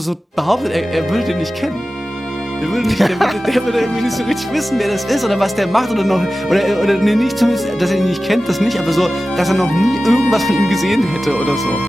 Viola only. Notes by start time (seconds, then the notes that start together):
0.37 G#4
1.76 F4
3.13 E4
4.49 G4
4.93 G4
5.37 G#4
5.83 A#4
7.15 A#4
7.59 G#4
8.01 G4
8.43 F4
9.70 C#4
11.02 E4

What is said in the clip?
so behauptet, er, er würde den nicht kennen. Der würde nicht, der würde, der würde irgendwie nicht so richtig wissen, wer das ist oder was der macht oder noch, oder, oder nee, nicht zumindest, dass er ihn nicht kennt, das nicht, aber so, dass er noch nie irgendwas von ihm gesehen hätte oder so.